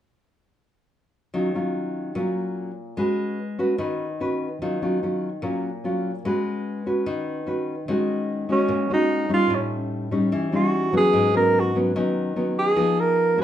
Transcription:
1.34 D#3 F#3 C#4 F4
1.55 F#3 C#4 F4
2.15 A#2 F#3 C#4 F4
2.97 G#3 C#4 F#4 B4
3.59 C#4 F#4 B4
3.78 D#3 C#4 F#4 B4
4.20 C#4 F#4 B4
4.62 D#3 F#3 C#4 F4
4.82 F#3 C#4 F4
5.03 F#3 C#4 F4
5.42 A#2 F#3 C#4 F4
5.84 F#3 C#4 F4
6.25 G#3 C#4 F#4 B4
6.86 C#4 F#4 B4
7.06 D#3
7.46 C#4 F#4 B4
7.88 D#3 G#3 C#4 F#4
8.49 G#3 C#4 F#4
8.68 A#2
8.90 G#3 C#4 D#4 F#4
9.29 G3 C#4 D#4
9.34 F4
9.50 A2
9.55 C#4
10.11 G3 C#4 D#4
10.32 E3
10.52 G3 C#4 D#4 F#4
10.93 F#3 B3 C#4
10.97 G#4
11.13 G#2
11.34 F#3 B3 C#4 A#4
11.60 F#4
11.75 F#3 B3 C#4
11.95 D#3 F#3 B3 C#4
12.36 F#3 B3 C#4
12.59 G#4
12.76 F3 B3 D#4 G#4
13.00 A#4
13.37 D4 F#4 G#4

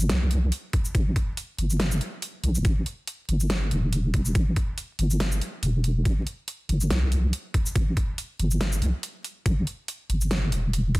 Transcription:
Already playing: G1
0.09 C2, snare, closed hi-hat
0.31 closed hi-hat
0.52 closed hi-hat
0.73 kick, closed hi-hat
0.85 shaker
0.95 A1, kick, closed hi-hat
1.16 kick, closed hi-hat
1.37 closed hi-hat
1.58 G1, closed hi-hat
1.70 shaker
1.80 snare, closed hi-hat
1.91 shaker
2.01 closed hi-hat
2.22 closed hi-hat
2.43 B1, closed hi-hat
2.55 E1, shaker
2.65 A1, kick, closed hi-hat
2.86 closed hi-hat
3.07 closed hi-hat
3.29 G1, closed hi-hat
3.40 shaker
3.50 snare, closed hi-hat
3.71 E1, closed hi-hat
3.93 closed hi-hat
4.14 kick, closed hi-hat
4.25 shaker
4.35 A1, kick, closed hi-hat
4.56 kick, closed hi-hat
4.78 closed hi-hat
4.99 G1, closed hi-hat
5.11 shaker
5.20 snare, closed hi-hat
5.32 shaker
5.41 closed hi-hat
5.63 E1, closed hi-hat
5.84 closed hi-hat
6.05 A1, kick, closed hi-hat
6.27 closed hi-hat
6.48 closed hi-hat
6.69 G1, closed hi-hat
6.81 shaker
6.90 C2, snare, closed hi-hat
7.12 closed hi-hat
7.33 closed hi-hat
7.54 kick, closed hi-hat
7.66 shaker
7.75 A1, kick, closed hi-hat
7.97 kick, closed hi-hat
8.18 closed hi-hat
8.39 G1, closed hi-hat
8.51 shaker
8.61 snare, closed hi-hat
8.72 shaker
8.82 C2, closed hi-hat
9.03 closed hi-hat
9.24 closed hi-hat
9.46 A1, kick, closed hi-hat
9.67 closed hi-hat
9.88 closed hi-hat
10.09 G1, closed hi-hat
10.21 shaker
10.31 snare, closed hi-hat
10.52 E1, closed hi-hat
10.73 closed hi-hat
10.95 kick, closed hi-hat

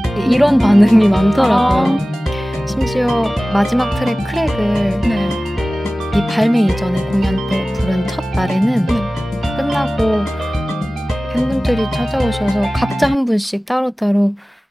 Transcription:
0.04 A#1 A#2 F3 F4 A#4 C5 D5 A#5 C6, muted clean electric guitar stroke, kick, cross-stick, closed hi-hat
0.19 A#4
0.32 F3 C5, cross-stick, closed hi-hat, low conga
0.47 closed hi-hat, high conga
0.60 A#1 F3 D4 F4 A#4 D5, kick, closed hi-hat
0.74 A#5
0.88 F4, cross-stick, closed hi-hat
1.01 A#3 A#4 D5, closed hi-hat
1.14 D#2 D#3 A#3 G4 A#4 D#5 F5, kick, closed hi-hat
1.18 G5 A#5
1.30 G4
1.42 G3 D#5, cross-stick, closed hi-hat, high conga
1.57 A#3 A#4 D5 G5, closed hi-hat
1.70 D#3 F5, kick, closed hi-hat
1.85 G5, cross-stick, high conga
1.97 D3 D#3 D#5, closed hi-hat, high conga, low conga
2.13 F5, closed hi-hat
2.26 C2 C3 G3 G4 A#4 C5 D#5 A#5 C6, kick, cross-stick, closed hi-hat
2.41 C5
2.53 G3 D#5, cross-stick, closed hi-hat, low conga
2.69 closed hi-hat, high conga
2.80 C2 A#3 G4 A#4 A#5, kick, closed hi-hat
2.86 G3
3.08 D#4 C6, cross-stick, closed hi-hat, low conga
3.23 A#4 D5, muted clean electric guitar stroke, closed hi-hat
3.29 A#3
3.36 C2 C3 F3 C4 G4 C5 D#5 F5 G5 A5, kick, closed hi-hat
3.43 C4
3.51 F5
3.63 F3 G5, cross-stick, closed hi-hat, high conga
3.79 A#3 A#4 D5 D6, closed hi-hat
3.91 C3 C4 A5, kick, closed hi-hat
4.06 D6, cross-stick, high conga
4.19 C2 A4 G5, closed hi-hat, high conga, low conga
4.34 A5, closed hi-hat
4.46 A#1 A#2 A#3 A#4 C5 D5 A#5 C6, kick, cross-stick, closed hi-hat
4.62 C5
4.75 F3 D5, cross-stick, closed hi-hat, low conga
4.89 closed hi-hat, high conga
5.03 D2 F3 D4 F4 C5 A#5, kick, closed hi-hat
5.17 C6
5.29 F4 C6, cross-stick, closed hi-hat, low conga
5.45 A#5, closed hi-hat
5.57 D#2 D#3 G3 A#3 F4 G4 A#4 D#5 F5 G5 D#6, kick, closed hi-hat
5.73 D#5
5.85 G3, cross-stick, closed hi-hat, high conga
6.00 D6, closed hi-hat
6.12 D#3 A#3 A#4 F5, kick, closed hi-hat
6.28 muted clean electric guitar stroke, cross-stick, high conga
6.40 D#3 F5, muted clean electric guitar stroke, closed hi-hat, high conga, low conga
6.55 G5, closed hi-hat
6.67 C2 C3 G3 G4 A#4 C5 D#5 A#5 C6, kick, cross-stick, closed hi-hat
6.82 C5
6.94 G3 D#5, cross-stick, closed hi-hat, low conga
7.10 closed hi-hat, high conga
7.22 C2 G3 A#3 G4 A#4 A#5, kick, closed hi-hat
7.38 C6
7.50 A3 A4 A#4 C5 C6, cross-stick, closed hi-hat, high conga
7.65 A#5, closed hi-hat
7.77 C2 C3 A4 F5 G5 A5, kick, closed hi-hat, low conga
7.81 A4
7.93 A4
8.05 F3 F5, cross-stick, closed hi-hat, high conga
8.20 A5, closed hi-hat
8.33 C3 C4 G5, kick, closed hi-hat, high conga
8.48 A5, cross-stick, high conga
8.60 C3 A4 F5, closed hi-hat, low conga
8.76 closed hi-hat, low conga
8.88 A#1 A#2 A#4 C5 D5 A#5 C6, kick, cross-stick, closed hi-hat
8.93 A#3
9.02 C5
9.15 F3 D5, cross-stick, closed hi-hat, low conga
9.32 closed hi-hat, high conga
9.43 D2 D4 D5 F5 A#5, kick, closed hi-hat
9.47 D4
9.70 C5 D5 F5 C6, cross-stick, closed hi-hat, low conga
9.74 D4
9.85 A#5, closed hi-hat
9.98 D#2 D#3 G4 A#4 D#5 F5 G5 D#6, kick, closed hi-hat
10.02 A#3
10.13 D#5
10.26 G3 F5, cross-stick, closed hi-hat
10.40 C5 D#5 D6, closed hi-hat
10.45 C4
10.53 D#3 A#3 G5, kick, closed hi-hat
10.68 D6, cross-stick, high conga
10.81 D2 F5, muted clean electric guitar stroke, closed hi-hat, high conga, low conga
10.96 G5, closed hi-hat
11.08 C2 C3 A#4 C5 D#5 A#5 C6, kick, cross-stick, closed hi-hat
11.14 C4
11.25 C5
11.36 G3 D#5, cross-stick, closed hi-hat, low conga
11.51 closed hi-hat, high conga
11.65 C2 A#3 D#4 D#5 G5, kick, closed hi-hat
11.79 C6
11.91 A#4 D#5 C6, cross-stick, closed hi-hat, low conga
11.96 D#4 G5
12.06 A#5, closed hi-hat
12.19 C2 C3 A4 C5 F5 G5 A5, kick, closed hi-hat
12.25 C4
12.34 A4
12.47 F5, cross-stick, closed hi-hat, high conga
12.62 F5 A5, closed hi-hat
12.66 F4
12.74 C3 C4 G5, kick, closed hi-hat
12.89 A5, cross-stick, high conga
13.02 C2 A4 F5, closed hi-hat, high conga, low conga

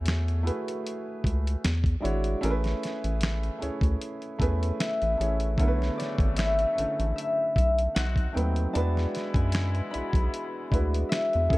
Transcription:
Already playing: E2 A3 E4 F#4 G#4 C#5
0.06 finger snap, snare, closed hi-hat
0.28 closed hi-hat
0.43 A3 E4 F#4 G#4 B4
0.47 closed hi-hat
0.68 closed hi-hat
0.87 closed hi-hat
1.24 C#2, kick, closed hi-hat
1.47 closed hi-hat
1.64 E2, finger snap, snare, closed hi-hat
1.84 kick, closed hi-hat
2.00 G#3 D4 E4 F#4 C#5
2.05 G#1, closed hi-hat
2.24 closed hi-hat
2.41 A1 A3 C#4 E4 G#4 A#4, closed hi-hat
2.51 B4
2.64 snare, closed hi-hat
2.83 snare, closed hi-hat
3.04 A1, closed hi-hat
3.21 finger snap, snare, closed hi-hat
3.43 closed hi-hat
3.59 A3 C#4 E4 G#4 C#5, closed hi-hat
3.63 D2
3.81 D2, kick, closed hi-hat
4.01 closed hi-hat
4.22 closed hi-hat
4.39 E2 A3 C#4 E4 G#4 B4, kick, closed hi-hat
4.63 closed hi-hat
4.80 E5, finger snap, snare, closed hi-hat
5.02 A1, closed hi-hat
5.17 A1 A3 C#4 E4 G#4 C#5, closed hi-hat
5.40 closed hi-hat
5.58 B1 C#3 D3 F#3 A3 B3 E4 A#4 C#5, kick, closed hi-hat
5.68 B4
5.82 snare
5.98 D5, snare, closed hi-hat
6.18 G#1, kick, closed hi-hat
6.37 E5, finger snap, snare, closed hi-hat
6.59 closed hi-hat
6.75 A1 D3 A3 C#4 E4 A4, closed hi-hat
7.00 A1, closed hi-hat
7.16 E5, closed hi-hat
7.56 B1 E5, kick, closed hi-hat
7.79 closed hi-hat
7.95 B1 C4 D#4 F#4 F#5, finger snap, snare, closed hi-hat
8.16 kick, closed hi-hat
8.33 D#2 F#3 A3 C4 D#4 B4 G5
8.37 closed hi-hat
8.56 closed hi-hat
8.73 E2 G#3 B3 D4 E4 F#4 B4 A5, closed hi-hat
8.97 snare
9.15 snare, closed hi-hat
9.34 F#2 G#5, kick, closed hi-hat
9.52 finger snap, snare, closed hi-hat
9.75 closed hi-hat
9.91 G#3 D4 E4 F#4 D5 B5, closed hi-hat
9.95 B1
10.13 B1, kick, closed hi-hat
10.34 closed hi-hat
10.71 D2 G#3 D4 E4 F#4 B4, kick, closed hi-hat
10.94 closed hi-hat
11.09 E5, finger snap, snare, closed hi-hat
11.33 E2, closed hi-hat
11.49 F#2 C#4 E4 F#4 G#4 A4, kick, closed hi-hat

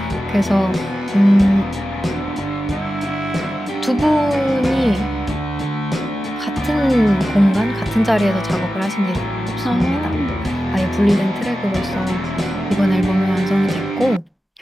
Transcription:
Already playing: D4
0.10 E1 E2 B2, kick, closed hi-hat
0.28 B3
0.42 E2 B2, closed hi-hat
0.47 B3
0.74 E2 B2, snare, closed hi-hat, tambourine
1.08 E2 B2, closed hi-hat
1.40 E1 E2 C#3, kick, closed hi-hat
1.73 E2 C#3, closed hi-hat
2.04 E2 D3, snare, closed hi-hat, tambourine
2.36 G1 G2 D3, closed hi-hat
2.69 G2 D3 E4, kick, closed hi-hat
3.01 G2 D3, closed hi-hat
3.34 G2 D3, snare, closed hi-hat, tambourine
3.66 G2 D3 G4, closed hi-hat
3.98 G1 G2 E3 E4, kick, closed hi-hat
4.31 G2 E3 B3, closed hi-hat
4.47 snare
4.63 C#2 G2 F3 B3, kick, snare, closed hi-hat, tambourine
4.95 G2 D3, closed hi-hat
5.27 D2 D3 A3, kick, closed hi-hat
5.59 D3 A3, closed hi-hat
5.92 D3 A3, snare, closed hi-hat, tambourine
6.24 D3 A3, closed hi-hat
6.56 D2 D3 B3, kick, closed hi-hat
6.61 D5
6.77 B4
6.90 D3 B3 A4, closed hi-hat
7.06 E4, snare
7.20 D3 C4, snare, closed hi-hat, tambourine
7.26 D4
7.41 A3
7.54 A1 A2 E3 G3, closed hi-hat
7.86 A2 E3, kick, closed hi-hat
8.18 A2 E3, closed hi-hat
8.50 A2 E3, snare, closed hi-hat, tambourine
8.82 A2 E3, closed hi-hat
9.15 A1 A2 F#3, kick, closed hi-hat
9.47 A2 F#3, closed hi-hat
9.80 E2 A2 G3, kick, snare
10.12 A2 E3, mid tom
10.29 floor tom
10.44 E1 E2 B2, kick, closed hi-hat
10.77 E2 B2, closed hi-hat
11.08 E2 B2, snare, closed hi-hat, tambourine
11.41 E2 B2, closed hi-hat
11.73 E1 E2 C#3 D5, kick, closed hi-hat
11.93 B4
12.07 E2 C#3 A4, closed hi-hat
12.23 E4, snare
12.38 E2 D3 D4, snare, closed hi-hat, tambourine
12.58 A3
12.71 G1 G2 D3, closed hi-hat
12.75 G3
13.03 G2 D3 G3, kick, closed hi-hat
13.35 G2 D3, closed hi-hat
13.68 G2 D3, snare, closed hi-hat, tambourine
14.00 G2 D3, closed hi-hat

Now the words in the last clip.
그래서 음, 두 분이 같은 공간, 같은 자리에서 작업을 하신 일은 없습니다. 아. 아예 분리된 트랙으로서 이번 앨범이 완성이 됐고,